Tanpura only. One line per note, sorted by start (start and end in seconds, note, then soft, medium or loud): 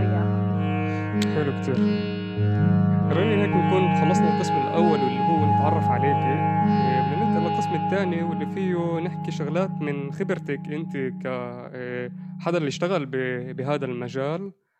0.00 2.36 G#2 medium
0.00 0.50 D#3 medium
0.00 1.12 G#3 medium
0.50 3.01 D#3 medium
1.12 1.75 G#3 medium
1.75 4.14 G#3 soft
2.36 5.37 G#2 medium
3.02 3.53 D#3 medium
3.53 6.00 D#3 medium
4.14 4.76 G#3 soft
4.76 6.61 G#3 soft
5.37 12.52 G#2 medium
6.00 13.15 D#3 soft
6.61 7.23 G#3 medium
7.23 13.55 G#3 soft